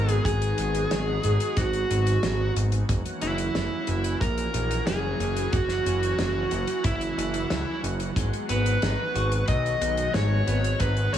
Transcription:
Already playing: G#1 D#3 F#3 G#3 B3 F#4 A#4
0.09 G#4, closed hi-hat
0.25 G#1 G#4, kick, closed hi-hat
0.42 closed hi-hat
0.58 G#1, closed hi-hat
0.75 closed hi-hat
0.91 G#1, snare, closed hi-hat
1.23 G#1, closed hi-hat
1.40 closed hi-hat
1.57 G#1 F#4, kick, closed hi-hat
1.73 closed hi-hat
1.90 G#1, closed hi-hat
2.07 closed hi-hat
2.23 G#1, snare, closed hi-hat
2.56 G#1, closed hi-hat
2.72 closed hi-hat
2.89 F#1 E3 A#3 C#4 F#5, kick, closed hi-hat
3.06 closed hi-hat
3.21 F#1 E4, closed hi-hat
3.38 closed hi-hat
3.55 F#1, snare, closed hi-hat
3.87 F#1, closed hi-hat
4.04 closed hi-hat
4.21 A#1 A#4, kick, closed hi-hat
4.38 closed hi-hat
4.54 A#1, closed hi-hat
4.71 closed hi-hat
4.87 F#1 G#4, snare, closed hi-hat
5.20 F#1, closed hi-hat
5.37 closed hi-hat
5.53 F#1 F#4, kick, closed hi-hat
5.69 snare, closed hi-hat
5.86 F#1, closed hi-hat
6.03 closed hi-hat
6.18 F#1, snare, closed hi-hat
6.51 F#1, closed hi-hat
6.67 closed hi-hat
6.84 F#1 E4, kick, closed hi-hat
7.01 closed hi-hat
7.17 F#1, closed hi-hat
7.34 closed hi-hat
7.50 C#2, snare, closed hi-hat
7.83 F#1, closed hi-hat
8.00 closed hi-hat
8.16 G#1 D#3 G#3 B3, kick, closed hi-hat
8.33 closed hi-hat
8.49 G#1 B3 B4, closed hi-hat
8.66 closed hi-hat
8.82 G#1 D#4, snare, closed hi-hat
9.15 G#1 F#4, closed hi-hat
9.32 closed hi-hat
9.48 B1 F#3 D#5, kick, closed hi-hat
9.66 closed hi-hat
9.81 B1, closed hi-hat
9.97 closed hi-hat
10.14 G#1 G#3 C#5, snare, closed hi-hat
10.47 G#1 B3, closed hi-hat
10.64 closed hi-hat
10.80 G#1 D#4 B4, kick, closed hi-hat
10.97 closed hi-hat
11.13 G#1 F#4 D#5, closed hi-hat

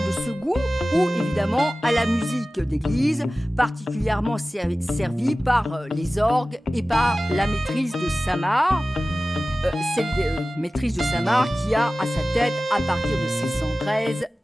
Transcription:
Already playing: F2 C5
0.17 D3
0.55 C2 C3 C5
0.81 F2 F3
0.95 F3
1.20 D3
1.32 F2
1.58 D#3 F5
1.83 D#3 D#5
1.97 F2
2.22 D3
2.59 C2
2.85 A#1 D3
2.98 A#2
3.24 C3
3.36 A#1
3.62 D3
3.87 D3
4.00 A#1
4.26 D3
4.64 F2
4.89 A#1 D3
5.02 A#2
5.28 C3
5.40 A#1
5.65 D3
5.91 D3
6.05 A#1
6.30 D3
6.67 F2 C3
6.92 F1 D#3 G#5
7.05 F2
7.17 F5
7.31 D3
7.41 F1 D#5
7.66 D#3 C5
7.91 D#3 D#5
8.07 F1
8.33 D3
8.70 C2 C3 D#5
8.96 F1 D#3
9.09 F2
9.36 D3
9.48 F1
9.73 D#3 G#5
9.99 D#3 F5
10.12 F1
10.38 D3
10.75 C2 C3
10.99 A#1 D3 F5
11.14 A#2
11.25 D5
11.39 C3
11.51 A#1
11.76 D3 C5
12.02 D3
12.16 A#1
12.41 D3
12.78 F2 C3
13.04 A#1 D3
13.17 A#2
13.43 C3
13.54 A#1
13.81 D3
14.07 D3

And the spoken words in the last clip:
de ce goût, ou évidemment à la musique d'église, particulièrement servie par euh, les orgues et par la maîtrise de Samar. Euh, cette euh, maîtrise de Samar qui a à sa tête, à partir de 1613,